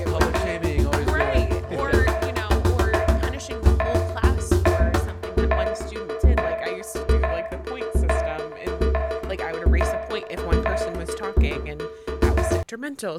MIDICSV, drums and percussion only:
0, 0, Header, 1, 4, 480
1, 0, Start_track
1, 0, Tempo, 286123
1, 352, Time_signature, 12, 3, 24, 8
1, 21186, End_track
2, 0, Start_track
2, 0, Title_t, "Bombo"
2, 328, Note_on_c, 9, 43, 97
2, 496, Note_off_c, 9, 43, 0
2, 574, Note_on_c, 9, 37, 66
2, 742, Note_off_c, 9, 37, 0
2, 1295, Note_on_c, 9, 43, 92
2, 1463, Note_off_c, 9, 43, 0
2, 2019, Note_on_c, 9, 37, 75
2, 2187, Note_off_c, 9, 37, 0
2, 2258, Note_on_c, 9, 43, 88
2, 2425, Note_off_c, 9, 43, 0
2, 2753, Note_on_c, 9, 37, 31
2, 2921, Note_off_c, 9, 37, 0
2, 3230, Note_on_c, 9, 43, 95
2, 3397, Note_off_c, 9, 43, 0
2, 3476, Note_on_c, 9, 37, 68
2, 3644, Note_off_c, 9, 37, 0
2, 4198, Note_on_c, 9, 43, 100
2, 4366, Note_off_c, 9, 43, 0
2, 4924, Note_on_c, 9, 37, 77
2, 5092, Note_off_c, 9, 37, 0
2, 5164, Note_on_c, 9, 43, 98
2, 5332, Note_off_c, 9, 43, 0
2, 5656, Note_on_c, 9, 37, 30
2, 5824, Note_off_c, 9, 37, 0
2, 6131, Note_on_c, 9, 43, 95
2, 6299, Note_off_c, 9, 43, 0
2, 6377, Note_on_c, 9, 37, 74
2, 6544, Note_off_c, 9, 37, 0
2, 6627, Note_on_c, 9, 37, 30
2, 6795, Note_off_c, 9, 37, 0
2, 7095, Note_on_c, 9, 43, 94
2, 7262, Note_off_c, 9, 43, 0
2, 7808, Note_on_c, 9, 37, 86
2, 7976, Note_off_c, 9, 37, 0
2, 8046, Note_on_c, 9, 37, 32
2, 8046, Note_on_c, 9, 43, 103
2, 8214, Note_off_c, 9, 37, 0
2, 8214, Note_off_c, 9, 43, 0
2, 8769, Note_on_c, 9, 37, 29
2, 8937, Note_off_c, 9, 37, 0
2, 9007, Note_on_c, 9, 43, 102
2, 9175, Note_off_c, 9, 43, 0
2, 9249, Note_on_c, 9, 37, 83
2, 9417, Note_off_c, 9, 37, 0
2, 10221, Note_on_c, 9, 37, 31
2, 10388, Note_off_c, 9, 37, 0
2, 10461, Note_on_c, 9, 43, 102
2, 10628, Note_off_c, 9, 43, 0
2, 10698, Note_on_c, 9, 37, 83
2, 10865, Note_off_c, 9, 37, 0
2, 10938, Note_on_c, 9, 37, 32
2, 11106, Note_off_c, 9, 37, 0
2, 11424, Note_on_c, 9, 37, 31
2, 11592, Note_off_c, 9, 37, 0
2, 11664, Note_on_c, 9, 37, 29
2, 11831, Note_off_c, 9, 37, 0
2, 11891, Note_on_c, 9, 43, 92
2, 12059, Note_off_c, 9, 43, 0
2, 12137, Note_on_c, 9, 37, 73
2, 12305, Note_off_c, 9, 37, 0
2, 13093, Note_on_c, 9, 37, 30
2, 13261, Note_off_c, 9, 37, 0
2, 13331, Note_on_c, 9, 43, 90
2, 13499, Note_off_c, 9, 43, 0
2, 13579, Note_on_c, 9, 37, 76
2, 13747, Note_off_c, 9, 37, 0
2, 13819, Note_on_c, 9, 37, 27
2, 13987, Note_off_c, 9, 37, 0
2, 14293, Note_on_c, 9, 37, 31
2, 14461, Note_off_c, 9, 37, 0
2, 14537, Note_on_c, 9, 37, 27
2, 14705, Note_off_c, 9, 37, 0
2, 14771, Note_on_c, 9, 43, 79
2, 14939, Note_off_c, 9, 43, 0
2, 15012, Note_on_c, 9, 37, 67
2, 15179, Note_off_c, 9, 37, 0
2, 15978, Note_on_c, 9, 37, 30
2, 16146, Note_off_c, 9, 37, 0
2, 16205, Note_on_c, 9, 43, 100
2, 16373, Note_off_c, 9, 43, 0
2, 16455, Note_on_c, 9, 37, 75
2, 16623, Note_off_c, 9, 37, 0
2, 16687, Note_on_c, 9, 37, 32
2, 16855, Note_off_c, 9, 37, 0
2, 17159, Note_on_c, 9, 37, 31
2, 17327, Note_off_c, 9, 37, 0
2, 17391, Note_on_c, 9, 37, 30
2, 17559, Note_off_c, 9, 37, 0
2, 17642, Note_on_c, 9, 43, 99
2, 17809, Note_off_c, 9, 43, 0
2, 17882, Note_on_c, 9, 37, 72
2, 18049, Note_off_c, 9, 37, 0
2, 19076, Note_on_c, 9, 43, 96
2, 19244, Note_off_c, 9, 43, 0
2, 20507, Note_on_c, 9, 43, 101
2, 20674, Note_off_c, 9, 43, 0
2, 20761, Note_on_c, 9, 37, 73
2, 20929, Note_off_c, 9, 37, 0
2, 21186, End_track
3, 0, Start_track
3, 0, Title_t, "Djembe"
3, 97, Note_on_c, 9, 62, 52
3, 97, Note_on_c, 9, 63, 57
3, 113, Note_off_c, 9, 63, 0
3, 113, Note_on_c, 9, 63, 80
3, 265, Note_off_c, 9, 62, 0
3, 280, Note_off_c, 9, 63, 0
3, 339, Note_on_c, 9, 64, 65
3, 353, Note_on_c, 9, 62, 111
3, 507, Note_off_c, 9, 64, 0
3, 521, Note_off_c, 9, 62, 0
3, 594, Note_on_c, 9, 62, 87
3, 762, Note_off_c, 9, 62, 0
3, 833, Note_on_c, 9, 62, 21
3, 1001, Note_off_c, 9, 62, 0
3, 1064, Note_on_c, 9, 62, 60
3, 1074, Note_on_c, 9, 63, 83
3, 1232, Note_off_c, 9, 62, 0
3, 1241, Note_off_c, 9, 63, 0
3, 1315, Note_on_c, 9, 63, 79
3, 1483, Note_off_c, 9, 63, 0
3, 1553, Note_on_c, 9, 62, 23
3, 1553, Note_on_c, 9, 63, 55
3, 1564, Note_off_c, 9, 62, 0
3, 1564, Note_on_c, 9, 62, 105
3, 1721, Note_off_c, 9, 63, 0
3, 1732, Note_off_c, 9, 62, 0
3, 1789, Note_on_c, 9, 64, 78
3, 1811, Note_on_c, 9, 62, 82
3, 1957, Note_off_c, 9, 64, 0
3, 1979, Note_off_c, 9, 62, 0
3, 2027, Note_on_c, 9, 62, 60
3, 2195, Note_off_c, 9, 62, 0
3, 2280, Note_on_c, 9, 62, 23
3, 2293, Note_on_c, 9, 63, 77
3, 2447, Note_off_c, 9, 62, 0
3, 2461, Note_off_c, 9, 63, 0
3, 2537, Note_on_c, 9, 63, 78
3, 2705, Note_off_c, 9, 63, 0
3, 3002, Note_on_c, 9, 62, 54
3, 3002, Note_on_c, 9, 63, 62
3, 3170, Note_off_c, 9, 62, 0
3, 3170, Note_off_c, 9, 63, 0
3, 3236, Note_on_c, 9, 64, 75
3, 3245, Note_on_c, 9, 63, 113
3, 3404, Note_off_c, 9, 64, 0
3, 3413, Note_off_c, 9, 63, 0
3, 3489, Note_on_c, 9, 62, 87
3, 3657, Note_off_c, 9, 62, 0
3, 3724, Note_on_c, 9, 62, 24
3, 3728, Note_off_c, 9, 62, 0
3, 3728, Note_on_c, 9, 62, 78
3, 3896, Note_off_c, 9, 62, 0
3, 3962, Note_on_c, 9, 62, 61
3, 3965, Note_off_c, 9, 62, 0
3, 3965, Note_on_c, 9, 62, 74
3, 4133, Note_off_c, 9, 62, 0
3, 4211, Note_on_c, 9, 62, 84
3, 4379, Note_off_c, 9, 62, 0
3, 4443, Note_on_c, 9, 63, 113
3, 4447, Note_off_c, 9, 63, 0
3, 4447, Note_on_c, 9, 62, 21
3, 4447, Note_on_c, 9, 63, 58
3, 4614, Note_off_c, 9, 62, 0
3, 4614, Note_off_c, 9, 63, 0
3, 4684, Note_on_c, 9, 62, 83
3, 4692, Note_on_c, 9, 64, 75
3, 4851, Note_off_c, 9, 62, 0
3, 4860, Note_off_c, 9, 64, 0
3, 4929, Note_on_c, 9, 62, 53
3, 4933, Note_off_c, 9, 62, 0
3, 4933, Note_on_c, 9, 62, 80
3, 5101, Note_off_c, 9, 62, 0
3, 5166, Note_on_c, 9, 62, 20
3, 5173, Note_off_c, 9, 62, 0
3, 5173, Note_on_c, 9, 62, 74
3, 5341, Note_off_c, 9, 62, 0
3, 5419, Note_on_c, 9, 62, 76
3, 5587, Note_off_c, 9, 62, 0
3, 5886, Note_on_c, 9, 62, 48
3, 5886, Note_on_c, 9, 63, 47
3, 6054, Note_off_c, 9, 62, 0
3, 6054, Note_off_c, 9, 63, 0
3, 6132, Note_on_c, 9, 62, 18
3, 6132, Note_on_c, 9, 64, 64
3, 6137, Note_on_c, 9, 63, 98
3, 6300, Note_off_c, 9, 62, 0
3, 6300, Note_off_c, 9, 64, 0
3, 6304, Note_off_c, 9, 63, 0
3, 6619, Note_on_c, 9, 63, 97
3, 6787, Note_off_c, 9, 63, 0
3, 6862, Note_on_c, 9, 62, 55
3, 7029, Note_off_c, 9, 62, 0
3, 7105, Note_on_c, 9, 63, 94
3, 7272, Note_off_c, 9, 63, 0
3, 7333, Note_on_c, 9, 63, 57
3, 7501, Note_off_c, 9, 63, 0
3, 7574, Note_on_c, 9, 63, 112
3, 7574, Note_on_c, 9, 64, 64
3, 7741, Note_off_c, 9, 63, 0
3, 7741, Note_off_c, 9, 64, 0
3, 7812, Note_on_c, 9, 62, 55
3, 7823, Note_on_c, 9, 63, 104
3, 7980, Note_off_c, 9, 62, 0
3, 7991, Note_off_c, 9, 63, 0
3, 8290, Note_on_c, 9, 62, 99
3, 8298, Note_on_c, 9, 64, 45
3, 8458, Note_off_c, 9, 62, 0
3, 8466, Note_off_c, 9, 64, 0
3, 8528, Note_on_c, 9, 62, 50
3, 8696, Note_off_c, 9, 62, 0
3, 8782, Note_on_c, 9, 62, 58
3, 8950, Note_off_c, 9, 62, 0
3, 9015, Note_on_c, 9, 64, 82
3, 9183, Note_off_c, 9, 64, 0
3, 9738, Note_on_c, 9, 62, 60
3, 9738, Note_on_c, 9, 63, 59
3, 9906, Note_off_c, 9, 62, 0
3, 9906, Note_off_c, 9, 63, 0
3, 10223, Note_on_c, 9, 62, 24
3, 10390, Note_off_c, 9, 62, 0
3, 10458, Note_on_c, 9, 64, 72
3, 10626, Note_off_c, 9, 64, 0
3, 10692, Note_on_c, 9, 62, 51
3, 10692, Note_on_c, 9, 63, 54
3, 10860, Note_off_c, 9, 62, 0
3, 10860, Note_off_c, 9, 63, 0
3, 11661, Note_on_c, 9, 62, 48
3, 11661, Note_on_c, 9, 63, 50
3, 11829, Note_off_c, 9, 62, 0
3, 11829, Note_off_c, 9, 63, 0
3, 11895, Note_on_c, 9, 64, 62
3, 12063, Note_off_c, 9, 64, 0
3, 12612, Note_on_c, 9, 62, 52
3, 12612, Note_on_c, 9, 63, 55
3, 12780, Note_off_c, 9, 62, 0
3, 12780, Note_off_c, 9, 63, 0
3, 13094, Note_on_c, 9, 62, 21
3, 13262, Note_off_c, 9, 62, 0
3, 13338, Note_on_c, 9, 64, 70
3, 13505, Note_off_c, 9, 64, 0
3, 13582, Note_on_c, 9, 62, 58
3, 13582, Note_on_c, 9, 63, 55
3, 13750, Note_off_c, 9, 62, 0
3, 13750, Note_off_c, 9, 63, 0
3, 14538, Note_on_c, 9, 62, 57
3, 14538, Note_on_c, 9, 63, 55
3, 14706, Note_off_c, 9, 62, 0
3, 14706, Note_off_c, 9, 63, 0
3, 14780, Note_on_c, 9, 64, 76
3, 14947, Note_off_c, 9, 64, 0
3, 15490, Note_on_c, 9, 62, 58
3, 15490, Note_on_c, 9, 63, 59
3, 15658, Note_off_c, 9, 62, 0
3, 15658, Note_off_c, 9, 63, 0
3, 15971, Note_on_c, 9, 62, 23
3, 16139, Note_off_c, 9, 62, 0
3, 16208, Note_on_c, 9, 64, 70
3, 16376, Note_off_c, 9, 64, 0
3, 16447, Note_on_c, 9, 62, 54
3, 16447, Note_on_c, 9, 63, 59
3, 16615, Note_off_c, 9, 62, 0
3, 16615, Note_off_c, 9, 63, 0
3, 17402, Note_on_c, 9, 62, 56
3, 17402, Note_on_c, 9, 63, 54
3, 17570, Note_off_c, 9, 62, 0
3, 17570, Note_off_c, 9, 63, 0
3, 17631, Note_on_c, 9, 62, 23
3, 17631, Note_on_c, 9, 64, 70
3, 17799, Note_off_c, 9, 62, 0
3, 17799, Note_off_c, 9, 64, 0
3, 18362, Note_on_c, 9, 62, 60
3, 18362, Note_on_c, 9, 63, 62
3, 18530, Note_off_c, 9, 62, 0
3, 18530, Note_off_c, 9, 63, 0
3, 18610, Note_on_c, 9, 62, 25
3, 18778, Note_off_c, 9, 62, 0
3, 19069, Note_on_c, 9, 64, 74
3, 19237, Note_off_c, 9, 64, 0
3, 19312, Note_on_c, 9, 62, 62
3, 19312, Note_on_c, 9, 63, 60
3, 19479, Note_off_c, 9, 62, 0
3, 19479, Note_off_c, 9, 63, 0
3, 20268, Note_on_c, 9, 62, 55
3, 20268, Note_on_c, 9, 63, 56
3, 20436, Note_off_c, 9, 62, 0
3, 20436, Note_off_c, 9, 63, 0
3, 20516, Note_on_c, 9, 63, 107
3, 20516, Note_on_c, 9, 64, 69
3, 20684, Note_off_c, 9, 63, 0
3, 20684, Note_off_c, 9, 64, 0
3, 20757, Note_on_c, 9, 63, 87
3, 20925, Note_off_c, 9, 63, 0
3, 20994, Note_on_c, 9, 63, 81
3, 21162, Note_off_c, 9, 63, 0
3, 21186, End_track
4, 0, Start_track
4, 0, Title_t, "Drums"
4, 113, Note_on_c, 9, 56, 48
4, 281, Note_off_c, 9, 56, 0
4, 343, Note_on_c, 9, 56, 53
4, 511, Note_off_c, 9, 56, 0
4, 822, Note_on_c, 9, 56, 44
4, 989, Note_off_c, 9, 56, 0
4, 1542, Note_on_c, 9, 56, 48
4, 1710, Note_off_c, 9, 56, 0
4, 2042, Note_on_c, 9, 56, 44
4, 2210, Note_off_c, 9, 56, 0
4, 2526, Note_on_c, 9, 56, 53
4, 2694, Note_off_c, 9, 56, 0
4, 2995, Note_on_c, 9, 56, 52
4, 3163, Note_off_c, 9, 56, 0
4, 3240, Note_on_c, 9, 56, 73
4, 3408, Note_off_c, 9, 56, 0
4, 3724, Note_on_c, 9, 56, 50
4, 3892, Note_off_c, 9, 56, 0
4, 4195, Note_on_c, 9, 56, 55
4, 4363, Note_off_c, 9, 56, 0
4, 4446, Note_on_c, 9, 56, 47
4, 4614, Note_off_c, 9, 56, 0
4, 4928, Note_on_c, 9, 56, 44
4, 5096, Note_off_c, 9, 56, 0
4, 5415, Note_on_c, 9, 56, 43
4, 5583, Note_off_c, 9, 56, 0
4, 5888, Note_on_c, 9, 56, 46
4, 6056, Note_off_c, 9, 56, 0
4, 6146, Note_on_c, 9, 56, 52
4, 6314, Note_off_c, 9, 56, 0
4, 6619, Note_on_c, 9, 56, 45
4, 6787, Note_off_c, 9, 56, 0
4, 7104, Note_on_c, 9, 56, 48
4, 7271, Note_off_c, 9, 56, 0
4, 7347, Note_on_c, 9, 56, 45
4, 7515, Note_off_c, 9, 56, 0
4, 7834, Note_on_c, 9, 56, 49
4, 8001, Note_off_c, 9, 56, 0
4, 8301, Note_on_c, 9, 56, 50
4, 8469, Note_off_c, 9, 56, 0
4, 8778, Note_on_c, 9, 56, 50
4, 8946, Note_off_c, 9, 56, 0
4, 9025, Note_on_c, 9, 56, 67
4, 9193, Note_off_c, 9, 56, 0
4, 9500, Note_on_c, 9, 56, 53
4, 9668, Note_off_c, 9, 56, 0
4, 9993, Note_on_c, 9, 56, 59
4, 10161, Note_off_c, 9, 56, 0
4, 10227, Note_on_c, 9, 56, 55
4, 10395, Note_off_c, 9, 56, 0
4, 10700, Note_on_c, 9, 56, 49
4, 10867, Note_off_c, 9, 56, 0
4, 11176, Note_on_c, 9, 56, 59
4, 11344, Note_off_c, 9, 56, 0
4, 11672, Note_on_c, 9, 56, 54
4, 11839, Note_off_c, 9, 56, 0
4, 11897, Note_on_c, 9, 56, 74
4, 12065, Note_off_c, 9, 56, 0
4, 12866, Note_on_c, 9, 56, 55
4, 13033, Note_off_c, 9, 56, 0
4, 13108, Note_on_c, 9, 56, 57
4, 13275, Note_off_c, 9, 56, 0
4, 13595, Note_on_c, 9, 56, 54
4, 13763, Note_off_c, 9, 56, 0
4, 14069, Note_on_c, 9, 56, 54
4, 14237, Note_off_c, 9, 56, 0
4, 14553, Note_on_c, 9, 56, 56
4, 14720, Note_off_c, 9, 56, 0
4, 14791, Note_on_c, 9, 56, 59
4, 14958, Note_off_c, 9, 56, 0
4, 15281, Note_on_c, 9, 56, 52
4, 15449, Note_off_c, 9, 56, 0
4, 15752, Note_on_c, 9, 56, 58
4, 15920, Note_off_c, 9, 56, 0
4, 15999, Note_on_c, 9, 56, 50
4, 16167, Note_off_c, 9, 56, 0
4, 16481, Note_on_c, 9, 56, 49
4, 16649, Note_off_c, 9, 56, 0
4, 16950, Note_on_c, 9, 56, 58
4, 17118, Note_off_c, 9, 56, 0
4, 17428, Note_on_c, 9, 56, 54
4, 17596, Note_off_c, 9, 56, 0
4, 17658, Note_on_c, 9, 56, 67
4, 17826, Note_off_c, 9, 56, 0
4, 18132, Note_on_c, 9, 56, 51
4, 18299, Note_off_c, 9, 56, 0
4, 18596, Note_on_c, 9, 56, 61
4, 18764, Note_off_c, 9, 56, 0
4, 18845, Note_on_c, 9, 56, 53
4, 19013, Note_off_c, 9, 56, 0
4, 19328, Note_on_c, 9, 56, 47
4, 19496, Note_off_c, 9, 56, 0
4, 19792, Note_on_c, 9, 56, 53
4, 19960, Note_off_c, 9, 56, 0
4, 20257, Note_on_c, 9, 56, 54
4, 20425, Note_off_c, 9, 56, 0
4, 20502, Note_on_c, 9, 56, 70
4, 20670, Note_off_c, 9, 56, 0
4, 20981, Note_on_c, 9, 56, 58
4, 21148, Note_off_c, 9, 56, 0
4, 21186, End_track
0, 0, End_of_file